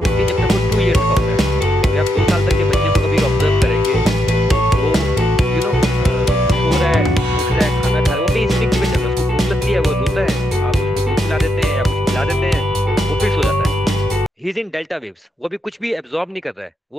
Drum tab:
CC |----------------|----------------|----------------|----------------|
RD |x-x-x-x-x-x-x-x-|x-x-x-x-x-x-x-x-|x-x-x-x-x-x-x-x-|x-x-x-x-x-x-----|
HH |p---------------|----------------|----------------|----------------|
SD |----o-------o---|----o-----o-o---|----o-------o---|----o-------o---|
T2 |----------------|----------------|----------------|--------------o-|
FT |----------------|----------------|----------------|---------------o|
BD |o-------o-o-----|o-----o-o-o-----|o-------o-o-----|o-----o-o-o-----|

CC |x---------------|----------------|----------------|----------------|
RD |----------------|----------------|----------------|----------------|
HH |--x-x-x-x-x-----|x-x-x-x-x-x-x-x-|x-x-x-x-x-x-x-x-|x-x-x-x-x-x-x-x-|
SD |----o-----o-o-oo|----o-------o---|----o-------o---|----o-----o-o---|
T2 |----------------|----------------|----------------|----------------|
FT |----------------|----------------|----------------|----------------|
BD |o-------o-o-----|o-------o-o-----|o-----o-o-o-----|o-------o-o-----|